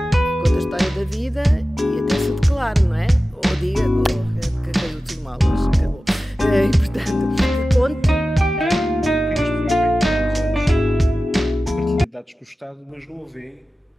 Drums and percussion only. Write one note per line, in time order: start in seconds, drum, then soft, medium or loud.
0.12 kick loud
0.12 closed hi-hat medium
0.45 kick medium
0.45 closed hi-hat soft
0.45 shaker soft
0.79 snare loud
0.79 closed hi-hat medium
1.12 shaker soft
1.45 kick medium
1.45 closed hi-hat medium
1.78 shaker soft
2.10 snare medium
2.10 closed hi-hat medium
2.43 kick medium
2.43 closed hi-hat soft
2.43 shaker medium
2.76 kick loud
2.76 closed hi-hat medium
3.09 kick medium
3.09 closed hi-hat soft
3.09 shaker soft
3.43 snare loud
3.43 closed hi-hat medium
3.76 shaker soft
4.09 closed hi-hat medium
4.42 shaker medium
4.74 snare loud
4.74 closed hi-hat medium
5.09 closed hi-hat medium
5.09 shaker medium
5.41 kick loud
5.41 closed hi-hat medium
5.73 kick medium
5.73 closed hi-hat soft
5.73 shaker soft
6.07 snare loud
6.07 closed hi-hat medium
6.40 shaker soft
6.73 kick medium
6.73 closed hi-hat medium
7.06 shaker soft
7.38 snare loud
7.38 closed hi-hat medium
7.71 kick medium
7.71 closed hi-hat soft
7.71 shaker medium
8.04 kick loud
8.04 closed hi-hat medium
8.37 kick medium
8.37 closed hi-hat soft
8.37 shaker soft
8.70 snare medium
8.70 closed hi-hat medium
9.03 shaker soft
9.36 closed hi-hat medium
9.69 shaker soft
10.01 snare medium
10.01 closed hi-hat medium
10.35 closed hi-hat medium
10.35 shaker medium
10.67 kick medium
10.67 closed hi-hat medium
11.00 kick medium
11.00 closed hi-hat soft
11.00 shaker soft
11.34 snare loud
11.34 closed hi-hat medium
11.67 shaker soft
12.00 kick medium
12.00 closed hi-hat medium